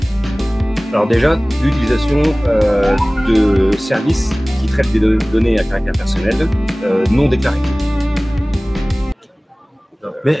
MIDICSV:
0, 0, Header, 1, 5, 480
1, 0, Start_track
1, 0, Key_signature, 0, "minor"
1, 0, Tempo, 740741
1, 13, Time_signature, 4, 2, 24, 8
1, 5911, End_track
2, 0, Start_track
2, 0, Title_t, "Tine electric piano"
2, 0, Program_c, 0, 4
2, 249, Note_on_c, 0, 57, 87
2, 252, Note_on_c, 0, 60, 88
2, 255, Note_on_c, 0, 64, 83
2, 258, Note_on_c, 0, 67, 107
2, 455, Note_off_c, 0, 57, 0
2, 457, Note_off_c, 0, 60, 0
2, 458, Note_off_c, 0, 64, 0
2, 460, Note_off_c, 0, 67, 0
2, 617, Note_on_c, 0, 57, 97
2, 623, Note_on_c, 0, 60, 89
2, 630, Note_on_c, 0, 64, 90
2, 636, Note_on_c, 0, 67, 99
2, 1662, Note_off_c, 0, 57, 0
2, 1665, Note_off_c, 0, 60, 0
2, 1669, Note_off_c, 0, 64, 0
2, 1672, Note_off_c, 0, 67, 0
2, 1686, Note_on_c, 0, 57, 73
2, 1689, Note_on_c, 0, 60, 76
2, 1693, Note_on_c, 0, 64, 68
2, 1696, Note_on_c, 0, 67, 88
2, 2144, Note_off_c, 0, 57, 0
2, 2146, Note_off_c, 0, 60, 0
2, 2148, Note_off_c, 0, 64, 0
2, 2149, Note_off_c, 0, 67, 0
2, 2168, Note_on_c, 0, 57, 94
2, 2171, Note_on_c, 0, 60, 84
2, 2175, Note_on_c, 0, 64, 84
2, 2177, Note_on_c, 0, 67, 109
2, 2514, Note_off_c, 0, 57, 0
2, 2515, Note_off_c, 0, 60, 0
2, 2517, Note_off_c, 0, 64, 0
2, 2518, Note_off_c, 0, 67, 0
2, 2538, Note_on_c, 0, 57, 80
2, 2544, Note_on_c, 0, 60, 77
2, 2550, Note_on_c, 0, 64, 79
2, 2557, Note_on_c, 0, 67, 91
2, 3343, Note_off_c, 0, 57, 0
2, 3346, Note_off_c, 0, 60, 0
2, 3349, Note_off_c, 0, 64, 0
2, 3352, Note_off_c, 0, 67, 0
2, 3369, Note_on_c, 0, 57, 97
2, 3371, Note_on_c, 0, 60, 92
2, 3376, Note_on_c, 0, 64, 89
2, 3379, Note_on_c, 0, 67, 105
2, 3838, Note_off_c, 0, 57, 0
2, 3840, Note_off_c, 0, 60, 0
2, 3842, Note_off_c, 0, 64, 0
2, 3844, Note_off_c, 0, 67, 0
2, 4087, Note_on_c, 0, 55, 93
2, 4090, Note_on_c, 0, 60, 86
2, 4093, Note_on_c, 0, 64, 89
2, 4098, Note_on_c, 0, 67, 99
2, 4294, Note_off_c, 0, 55, 0
2, 4296, Note_off_c, 0, 60, 0
2, 4297, Note_off_c, 0, 64, 0
2, 4300, Note_off_c, 0, 67, 0
2, 4458, Note_on_c, 0, 55, 95
2, 4464, Note_on_c, 0, 60, 84
2, 4471, Note_on_c, 0, 64, 88
2, 4477, Note_on_c, 0, 67, 100
2, 5503, Note_off_c, 0, 55, 0
2, 5506, Note_off_c, 0, 60, 0
2, 5509, Note_off_c, 0, 64, 0
2, 5512, Note_off_c, 0, 67, 0
2, 5528, Note_on_c, 0, 55, 80
2, 5532, Note_on_c, 0, 60, 74
2, 5534, Note_on_c, 0, 64, 73
2, 5538, Note_on_c, 0, 67, 91
2, 5911, Note_off_c, 0, 55, 0
2, 5911, Note_off_c, 0, 60, 0
2, 5911, Note_off_c, 0, 64, 0
2, 5911, Note_off_c, 0, 67, 0
2, 5911, End_track
3, 0, Start_track
3, 0, Title_t, "Cello"
3, 0, Program_c, 1, 42
3, 18, Note_on_c, 1, 55, 83
3, 260, Note_on_c, 1, 57, 97
3, 270, Note_off_c, 1, 55, 0
3, 980, Note_on_c, 1, 62, 114
3, 990, Note_off_c, 1, 57, 0
3, 1695, Note_off_c, 1, 62, 0
3, 1699, Note_on_c, 1, 60, 111
3, 2630, Note_off_c, 1, 60, 0
3, 2662, Note_on_c, 1, 57, 92
3, 2881, Note_off_c, 1, 57, 0
3, 2902, Note_on_c, 1, 55, 76
3, 3592, Note_off_c, 1, 55, 0
3, 3867, Note_on_c, 1, 55, 92
3, 4084, Note_off_c, 1, 55, 0
3, 4104, Note_on_c, 1, 57, 107
3, 4793, Note_off_c, 1, 57, 0
3, 4823, Note_on_c, 1, 62, 110
3, 5540, Note_on_c, 1, 60, 111
3, 5550, Note_off_c, 1, 62, 0
3, 5911, Note_off_c, 1, 60, 0
3, 5911, End_track
4, 0, Start_track
4, 0, Title_t, "Analog synth bass"
4, 0, Program_c, 2, 38
4, 15, Note_on_c, 2, 33, 95
4, 229, Note_off_c, 2, 33, 0
4, 253, Note_on_c, 2, 33, 100
4, 372, Note_off_c, 2, 33, 0
4, 734, Note_on_c, 2, 36, 87
4, 1194, Note_off_c, 2, 36, 0
4, 1216, Note_on_c, 2, 33, 102
4, 1804, Note_off_c, 2, 33, 0
4, 1832, Note_on_c, 2, 28, 101
4, 2155, Note_off_c, 2, 28, 0
4, 2175, Note_on_c, 2, 33, 100
4, 2293, Note_off_c, 2, 33, 0
4, 2654, Note_on_c, 2, 36, 90
4, 3134, Note_on_c, 2, 33, 84
4, 3144, Note_off_c, 2, 36, 0
4, 3593, Note_off_c, 2, 33, 0
4, 3615, Note_on_c, 2, 28, 89
4, 3829, Note_off_c, 2, 28, 0
4, 3854, Note_on_c, 2, 33, 98
4, 4069, Note_off_c, 2, 33, 0
4, 4094, Note_on_c, 2, 33, 99
4, 4213, Note_off_c, 2, 33, 0
4, 4574, Note_on_c, 2, 36, 94
4, 5034, Note_off_c, 2, 36, 0
4, 5053, Note_on_c, 2, 33, 102
4, 5643, Note_off_c, 2, 33, 0
4, 5671, Note_on_c, 2, 28, 106
4, 5911, Note_off_c, 2, 28, 0
4, 5911, End_track
5, 0, Start_track
5, 0, Title_t, "Drums"
5, 13, Note_on_c, 9, 36, 106
5, 13, Note_on_c, 9, 46, 93
5, 78, Note_off_c, 9, 36, 0
5, 78, Note_off_c, 9, 46, 0
5, 155, Note_on_c, 9, 38, 38
5, 219, Note_off_c, 9, 38, 0
5, 255, Note_on_c, 9, 46, 68
5, 320, Note_off_c, 9, 46, 0
5, 389, Note_on_c, 9, 36, 85
5, 454, Note_off_c, 9, 36, 0
5, 494, Note_on_c, 9, 82, 69
5, 496, Note_on_c, 9, 46, 83
5, 501, Note_on_c, 9, 38, 109
5, 559, Note_off_c, 9, 82, 0
5, 561, Note_off_c, 9, 46, 0
5, 565, Note_off_c, 9, 38, 0
5, 733, Note_on_c, 9, 36, 95
5, 735, Note_on_c, 9, 46, 69
5, 798, Note_off_c, 9, 36, 0
5, 800, Note_off_c, 9, 46, 0
5, 976, Note_on_c, 9, 46, 80
5, 1041, Note_off_c, 9, 46, 0
5, 1115, Note_on_c, 9, 38, 47
5, 1180, Note_off_c, 9, 38, 0
5, 1214, Note_on_c, 9, 46, 68
5, 1278, Note_off_c, 9, 46, 0
5, 1350, Note_on_c, 9, 42, 44
5, 1415, Note_off_c, 9, 42, 0
5, 1452, Note_on_c, 9, 82, 68
5, 1453, Note_on_c, 9, 46, 81
5, 1457, Note_on_c, 9, 38, 112
5, 1517, Note_off_c, 9, 82, 0
5, 1518, Note_off_c, 9, 46, 0
5, 1522, Note_off_c, 9, 38, 0
5, 1589, Note_on_c, 9, 36, 89
5, 1654, Note_off_c, 9, 36, 0
5, 1693, Note_on_c, 9, 36, 90
5, 1694, Note_on_c, 9, 46, 66
5, 1758, Note_off_c, 9, 36, 0
5, 1758, Note_off_c, 9, 46, 0
5, 1835, Note_on_c, 9, 38, 36
5, 1900, Note_off_c, 9, 38, 0
5, 1932, Note_on_c, 9, 46, 93
5, 1933, Note_on_c, 9, 36, 108
5, 1997, Note_off_c, 9, 36, 0
5, 1997, Note_off_c, 9, 46, 0
5, 2173, Note_on_c, 9, 46, 64
5, 2238, Note_off_c, 9, 46, 0
5, 2308, Note_on_c, 9, 36, 94
5, 2373, Note_off_c, 9, 36, 0
5, 2413, Note_on_c, 9, 46, 85
5, 2416, Note_on_c, 9, 82, 74
5, 2418, Note_on_c, 9, 38, 111
5, 2478, Note_off_c, 9, 46, 0
5, 2481, Note_off_c, 9, 82, 0
5, 2482, Note_off_c, 9, 38, 0
5, 2555, Note_on_c, 9, 38, 40
5, 2620, Note_off_c, 9, 38, 0
5, 2653, Note_on_c, 9, 36, 93
5, 2655, Note_on_c, 9, 46, 67
5, 2718, Note_off_c, 9, 36, 0
5, 2719, Note_off_c, 9, 46, 0
5, 2794, Note_on_c, 9, 38, 56
5, 2859, Note_off_c, 9, 38, 0
5, 2893, Note_on_c, 9, 46, 88
5, 2958, Note_off_c, 9, 46, 0
5, 3031, Note_on_c, 9, 42, 42
5, 3095, Note_off_c, 9, 42, 0
5, 3132, Note_on_c, 9, 46, 68
5, 3197, Note_off_c, 9, 46, 0
5, 3372, Note_on_c, 9, 46, 77
5, 3376, Note_on_c, 9, 82, 80
5, 3377, Note_on_c, 9, 38, 115
5, 3437, Note_off_c, 9, 46, 0
5, 3440, Note_off_c, 9, 82, 0
5, 3441, Note_off_c, 9, 38, 0
5, 3508, Note_on_c, 9, 36, 99
5, 3573, Note_off_c, 9, 36, 0
5, 3613, Note_on_c, 9, 46, 68
5, 3678, Note_off_c, 9, 46, 0
5, 3851, Note_on_c, 9, 46, 94
5, 3852, Note_on_c, 9, 36, 109
5, 3916, Note_off_c, 9, 46, 0
5, 3917, Note_off_c, 9, 36, 0
5, 3991, Note_on_c, 9, 38, 37
5, 4055, Note_off_c, 9, 38, 0
5, 4092, Note_on_c, 9, 46, 68
5, 4156, Note_off_c, 9, 46, 0
5, 4227, Note_on_c, 9, 36, 94
5, 4292, Note_off_c, 9, 36, 0
5, 4331, Note_on_c, 9, 46, 82
5, 4331, Note_on_c, 9, 82, 94
5, 4335, Note_on_c, 9, 38, 112
5, 4396, Note_off_c, 9, 46, 0
5, 4396, Note_off_c, 9, 82, 0
5, 4400, Note_off_c, 9, 38, 0
5, 4572, Note_on_c, 9, 36, 94
5, 4573, Note_on_c, 9, 46, 72
5, 4637, Note_off_c, 9, 36, 0
5, 4638, Note_off_c, 9, 46, 0
5, 4810, Note_on_c, 9, 46, 89
5, 4875, Note_off_c, 9, 46, 0
5, 4952, Note_on_c, 9, 38, 47
5, 5017, Note_off_c, 9, 38, 0
5, 5052, Note_on_c, 9, 46, 63
5, 5116, Note_off_c, 9, 46, 0
5, 5186, Note_on_c, 9, 42, 41
5, 5251, Note_off_c, 9, 42, 0
5, 5290, Note_on_c, 9, 46, 86
5, 5295, Note_on_c, 9, 38, 106
5, 5297, Note_on_c, 9, 82, 74
5, 5355, Note_off_c, 9, 46, 0
5, 5360, Note_off_c, 9, 38, 0
5, 5362, Note_off_c, 9, 82, 0
5, 5428, Note_on_c, 9, 36, 91
5, 5492, Note_off_c, 9, 36, 0
5, 5531, Note_on_c, 9, 46, 69
5, 5532, Note_on_c, 9, 36, 96
5, 5596, Note_off_c, 9, 46, 0
5, 5597, Note_off_c, 9, 36, 0
5, 5671, Note_on_c, 9, 38, 37
5, 5736, Note_off_c, 9, 38, 0
5, 5769, Note_on_c, 9, 46, 87
5, 5771, Note_on_c, 9, 36, 115
5, 5834, Note_off_c, 9, 46, 0
5, 5836, Note_off_c, 9, 36, 0
5, 5911, End_track
0, 0, End_of_file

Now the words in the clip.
Alors déjà, l'utilisation euh, de services qui traitent des do- données à caractère personnel euh, non déclarées. Mais